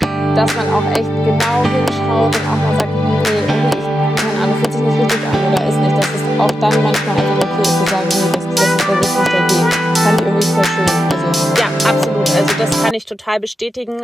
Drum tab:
HH |--------|--------|--------|--------|
CP |--x---x-|--x---x-|--x---x-|--x--xx-|
BD |o-o-o-o-|o-o-o-o-|o-o-o-o-|o-o-o-o-|

HH |-o-o-o-o|-o-o-o-o|-o-o-o-o|
CP |--x---x-|--x---x-|--x---x-|
BD |o-o-o-o-|o-o-o-o-|o-o-o-o-|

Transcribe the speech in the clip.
Dass man auch echt genau hinschaut und auch mal sagt, hm, nee, irgendwie, ich, keine Ahnung, fühlt sich nicht richtig an oder ist nicht. Dass es auch dann manchmal einfach okay ist zu sagen, nee, das, das, das ist nicht der Weg. Fand ich irgendwie voll schön. Also. Ja, absolut. Also das kann ich total bestätigen.